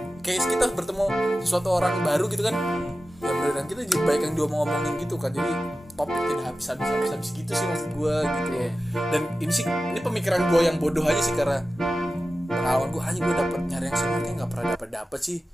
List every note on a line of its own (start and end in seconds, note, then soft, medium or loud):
0.02 0.59 F1 medium
0.37 0.62 C4 medium
0.37 0.62 F4 medium
0.37 0.62 A4 medium
0.73 1.02 F1 medium
1.08 1.37 C2 medium
1.08 1.33 C4 medium
1.08 1.34 F4 medium
1.08 1.34 A4 medium
1.44 2.01 A#1 medium
1.79 2.05 D4 medium
1.79 2.05 F4 medium
1.79 2.05 A#4 medium
2.15 2.44 A#1 medium
2.51 2.80 F2 medium
2.51 2.76 D4 medium
2.51 2.76 F4 medium
2.51 2.76 A#4 medium
2.87 3.44 F1 medium
3.22 3.47 C4 medium
3.22 3.47 F4 medium
3.22 3.48 A4 medium
3.59 3.87 F1 medium
3.94 4.23 C2 medium
3.94 4.19 C4 medium
3.94 4.19 F4 medium
3.94 4.19 A4 medium
4.29 4.87 A#1 medium
4.65 4.90 D4 medium
4.65 4.90 F4 medium
4.65 4.91 A#4 medium
5.02 5.30 A#1 loud
5.36 5.65 F2 medium
5.36 5.62 D4 medium
5.36 5.62 F4 medium
5.36 5.62 A#4 medium
5.72 6.30 F1 medium
6.07 6.33 C4 medium
6.07 6.33 F4 medium
6.07 6.33 A4 medium
6.44 6.72 F1 loud
6.79 7.08 C2 medium
6.79 7.04 C4 medium
6.79 7.05 F4 medium
6.79 7.05 A4 medium
7.14 7.72 A#1 medium
7.51 7.76 D4 medium
7.51 7.76 F4 medium
7.51 7.76 A#4 medium
7.86 8.15 A#1 medium
8.22 8.51 F2 loud
8.22 8.47 D4 medium
8.22 8.47 F4 medium
8.22 8.48 A#4 medium
8.58 9.15 A#1 medium
8.94 9.19 D4 medium
8.94 9.19 F4 medium
8.94 9.20 A#4 medium
9.30 9.58 A#1 medium
9.47 9.64 D5 medium
9.65 9.94 F2 loud
9.65 9.90 D4 medium
9.65 9.90 F4 medium
9.65 9.91 A#4 medium
9.65 9.82 F5 medium
9.84 10.00 A5 medium
10.02 10.30 A#1 medium
10.37 10.66 F2 loud
10.37 10.62 D4 medium
10.37 10.62 F4 medium
10.37 10.62 A#4 medium
10.74 11.02 F2 medium
11.08 11.37 A#1 loud
11.08 11.33 D4 medium
11.08 11.33 F4 medium
11.08 11.34 A#4 medium
11.44 11.72 A#1 medium
11.79 12.08 F2 loud
11.79 12.04 D4 medium
11.79 12.04 F4 medium
11.79 12.04 A#4 medium
12.14 12.43 F2 medium
12.49 12.79 A#1 loud
12.49 12.75 D4 medium
12.49 12.75 F4 medium
12.49 12.75 A#4 medium
12.85 13.14 A#1 medium
13.20 13.50 F2 loud
13.20 13.46 D4 medium
13.20 13.46 F4 medium
13.20 13.46 A#4 medium
13.56 13.85 F2 medium
13.91 14.21 A#1 loud
13.91 14.17 D4 medium
13.91 14.17 F4 medium
13.91 14.17 A#4 medium
14.28 14.56 A#1 medium
14.63 14.76 F2 loud
14.63 14.76 D4 medium
14.63 14.76 F4 medium
14.63 14.76 A#4 medium